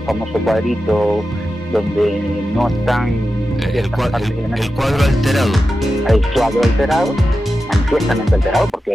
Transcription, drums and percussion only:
0.09 high conga medium
0.51 high conga medium
0.91 high conga medium
1.32 low conga medium
1.45 high conga medium
1.87 high conga medium
2.28 high conga medium
2.69 high conga medium
3.09 high conga medium
3.51 low conga medium
3.64 high conga medium
4.04 high conga medium
4.46 high conga medium
4.88 high conga medium
5.00 kick loud
5.00 closed hi-hat medium
5.00 crash loud
5.00 shaker soft
5.27 open hi-hat loud
5.27 shaker medium
5.42 closed hi-hat soft
5.42 shaker soft
5.55 kick loud
5.55 clap loud
5.55 closed hi-hat medium
5.55 shaker soft
5.69 closed hi-hat medium
5.69 high woodblock medium
5.82 open hi-hat loud
5.82 shaker medium
5.97 shaker soft
6.09 kick loud
6.09 closed hi-hat medium
6.09 shaker soft
6.24 closed hi-hat soft
6.24 high woodblock medium
6.36 open hi-hat loud
6.36 shaker medium
6.52 shaker soft
6.64 kick loud
6.64 clap loud
6.64 closed hi-hat medium
6.64 shaker soft
6.91 open hi-hat loud
6.91 high woodblock medium
6.91 shaker medium
7.06 closed hi-hat medium
7.06 shaker soft
7.18 kick loud
7.18 closed hi-hat medium
7.18 shaker soft
7.33 clap soft
7.46 open hi-hat loud
7.46 shaker medium
7.60 closed hi-hat soft
7.60 shaker soft
7.73 kick loud
7.73 clap loud
7.73 closed hi-hat medium
7.73 shaker soft
7.87 closed hi-hat medium
7.87 high woodblock medium
8.00 open hi-hat loud
8.00 shaker medium
8.15 shaker soft
8.27 kick loud
8.27 closed hi-hat medium
8.27 shaker soft
8.42 closed hi-hat soft
8.55 open hi-hat loud
8.55 high woodblock medium
8.55 shaker medium

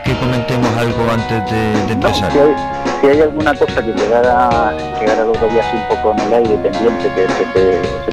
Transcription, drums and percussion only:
0.06 kick loud
0.06 crash loud
0.33 closed hi-hat medium
0.49 snare soft
0.62 snare loud
0.62 closed hi-hat medium
0.90 kick loud
0.90 closed hi-hat medium
1.18 closed hi-hat medium
1.46 closed hi-hat medium
1.74 snare loud
1.74 closed hi-hat loud
2.02 kick loud
2.02 closed hi-hat medium
2.30 closed hi-hat medium
2.57 closed hi-hat medium
2.72 snare soft
2.85 snare loud
2.85 closed hi-hat medium
3.13 kick medium
3.13 closed hi-hat medium
3.40 kick medium
3.40 closed hi-hat medium
3.55 closed hi-hat soft
3.68 kick medium
3.68 closed hi-hat medium
3.97 snare loud
3.97 closed hi-hat loud
4.23 kick medium
4.23 closed hi-hat medium
4.51 kick loud
4.51 closed hi-hat medium
4.78 closed hi-hat medium
4.93 snare soft
5.07 snare loud
5.07 closed hi-hat loud
5.34 kick loud
5.34 closed hi-hat medium
5.48 snare soft
5.62 closed hi-hat medium
5.76 closed hi-hat soft
5.90 closed hi-hat medium
6.17 snare loud
6.17 closed hi-hat loud
6.44 kick medium
6.44 closed hi-hat medium
6.73 closed hi-hat medium
6.87 snare soft
7.00 closed hi-hat medium
7.15 snare soft
7.28 snare loud
7.28 closed hi-hat loud
7.56 kick medium
7.56 closed hi-hat medium
7.70 snare soft
7.84 kick medium
7.84 closed hi-hat medium

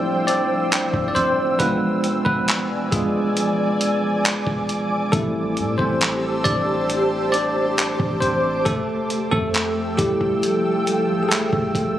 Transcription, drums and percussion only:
0.28 closed hi-hat medium
0.72 clap loud
0.72 closed hi-hat medium
0.94 kick medium
1.16 closed hi-hat soft
1.60 kick loud
1.60 closed hi-hat medium
2.04 closed hi-hat medium
2.26 kick medium
2.48 clap loud
2.48 closed hi-hat medium
2.92 kick medium
2.92 closed hi-hat medium
3.37 closed hi-hat medium
3.81 closed hi-hat medium
4.25 clap loud
4.25 closed hi-hat medium
4.47 kick medium
4.69 closed hi-hat soft
5.13 kick loud
5.13 closed hi-hat medium
5.57 closed hi-hat medium
5.79 kick medium
6.01 clap loud
6.01 closed hi-hat medium
6.45 kick medium
6.45 closed hi-hat medium
6.90 closed hi-hat medium
7.34 closed hi-hat medium
7.78 clap loud
7.78 closed hi-hat medium
8.00 kick medium
8.22 closed hi-hat soft
8.66 kick loud
8.66 closed hi-hat medium
9.10 closed hi-hat medium
9.32 kick medium
9.54 clap loud
9.54 closed hi-hat medium
9.98 kick medium
9.98 closed hi-hat medium
10.21 kick medium
10.43 closed hi-hat medium
10.87 closed hi-hat medium
11.31 clap loud
11.31 closed hi-hat medium
11.53 kick medium
11.75 kick medium
11.75 closed hi-hat soft

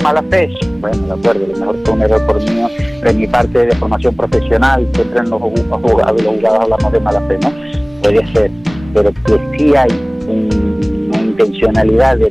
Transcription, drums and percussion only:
0.00 snare loud
0.31 shaker soft
0.62 kick loud
0.62 closed hi-hat medium
0.93 kick medium
0.93 closed hi-hat medium
0.93 shaker soft
1.23 snare loud
1.23 closed hi-hat medium
1.55 shaker soft
1.85 kick medium
1.85 closed hi-hat medium
2.16 shaker medium
2.47 snare loud
2.47 closed hi-hat medium
2.78 kick medium
2.78 shaker soft
3.09 kick medium
3.09 closed hi-hat medium
3.28 snare soft
3.40 kick medium
3.40 shaker medium
3.71 snare loud
3.71 closed hi-hat medium
4.02 shaker medium
4.32 kick loud
4.32 closed hi-hat medium
4.64 closed hi-hat soft
4.64 shaker medium
4.94 snare loud
4.94 closed hi-hat medium
5.26 shaker soft
5.56 kick medium
5.56 closed hi-hat medium
5.87 kick medium
5.87 closed hi-hat medium
5.87 shaker soft
6.18 snare loud
6.18 closed hi-hat medium
6.49 shaker medium
6.80 kick loud
6.80 closed hi-hat medium
7.11 closed hi-hat medium
7.11 shaker soft
7.42 snare loud
7.42 closed hi-hat medium
7.73 kick medium
7.73 shaker soft
8.04 closed hi-hat medium
8.24 snare soft
8.35 kick medium
8.35 closed hi-hat medium
8.35 shaker medium
8.65 snare loud
8.65 closed hi-hat medium
8.96 shaker medium
9.27 kick loud
9.27 closed hi-hat medium
9.59 closed hi-hat medium
9.59 shaker medium
9.89 snare loud
9.89 closed hi-hat medium
10.20 shaker soft
10.51 kick medium
10.51 closed hi-hat loud
10.82 kick medium
10.82 closed hi-hat soft
10.82 shaker soft
11.13 snare loud
11.13 closed hi-hat medium
11.44 shaker soft
11.74 kick loud
11.74 closed hi-hat medium
12.05 shaker medium

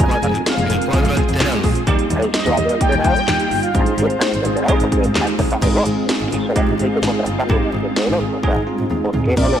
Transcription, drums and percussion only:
0.00 kick loud
0.11 closed hi-hat soft
0.23 closed hi-hat medium
0.35 closed hi-hat soft
0.46 snare loud
0.46 closed hi-hat medium
0.58 closed hi-hat medium
0.70 closed hi-hat medium
0.82 closed hi-hat medium
0.93 kick loud
0.93 closed hi-hat medium
1.05 closed hi-hat soft
1.17 kick medium
1.17 closed hi-hat medium
1.29 closed hi-hat soft
1.40 snare loud
1.40 clap medium
1.40 closed hi-hat medium
1.52 closed hi-hat medium
1.64 kick medium
1.64 open hi-hat medium
1.75 closed hi-hat medium
1.87 kick loud
1.87 closed hi-hat medium
1.99 closed hi-hat medium
2.10 closed hi-hat medium
2.22 closed hi-hat medium
2.34 snare loud
2.34 closed hi-hat medium
2.46 closed hi-hat medium
2.57 closed hi-hat medium
2.69 closed hi-hat medium
2.81 kick loud
2.81 closed hi-hat medium
2.92 closed hi-hat medium
3.04 kick medium
3.04 closed hi-hat medium
3.16 closed hi-hat soft
3.28 snare loud
3.28 clap medium
3.28 closed hi-hat medium
3.40 closed hi-hat medium
3.51 open hi-hat medium
3.63 closed hi-hat medium
3.75 kick loud
3.75 closed hi-hat medium
3.86 closed hi-hat medium
3.98 closed hi-hat medium
4.10 closed hi-hat soft
4.21 snare loud
4.21 closed hi-hat medium
4.33 closed hi-hat medium
4.45 closed hi-hat medium
4.57 closed hi-hat medium
4.68 kick loud
4.68 closed hi-hat medium
4.80 closed hi-hat medium
4.92 kick medium
4.92 closed hi-hat medium
5.04 closed hi-hat soft
5.15 snare loud
5.15 clap medium
5.15 closed hi-hat medium
5.27 closed hi-hat medium
5.39 kick medium
5.39 open hi-hat medium
5.51 closed hi-hat medium
5.62 kick loud
5.62 closed hi-hat medium
5.62 crash medium
5.86 closed hi-hat medium
6.09 snare loud
6.09 closed hi-hat medium
6.32 closed hi-hat medium
6.56 kick loud
6.56 closed hi-hat medium
6.79 closed hi-hat medium
7.03 snare loud
7.03 closed hi-hat medium
7.26 closed hi-hat medium
7.50 kick loud
7.96 snare loud
8.43 kick loud
8.90 high tom medium
9.14 mid tom medium
9.25 floor tom medium
9.37 kick loud
9.37 crash medium

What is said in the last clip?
cuadro alterado. El cuadro alterado, manifiestamente alterado, porque en el acta están los dos, y, solamente hay que contrastarlo uno frente del otro. O sea, ¿por qué no lo